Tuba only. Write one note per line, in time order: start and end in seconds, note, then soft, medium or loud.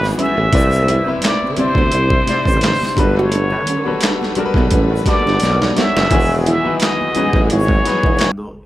0.00 0.12 G#1 medium
0.37 0.50 A1 medium
0.53 0.97 C2 loud
1.07 1.13 D2 medium
1.58 1.65 D2 medium
1.75 1.89 D2 medium
1.93 2.21 C2 medium
2.46 2.74 A1 medium
2.97 3.54 G1 medium
3.86 3.92 B1 medium
4.37 4.44 B1 soft
4.54 4.68 B1 medium
4.72 5.00 A1 medium
5.26 5.39 G1 medium
5.42 5.70 B1 medium
5.95 6.08 F#1 medium
6.11 6.55 E1 loud
6.65 6.72 A1 soft
7.16 7.24 A1 soft
7.34 7.47 A1 medium
7.51 7.79 G#1 loud
8.04 8.32 E1 medium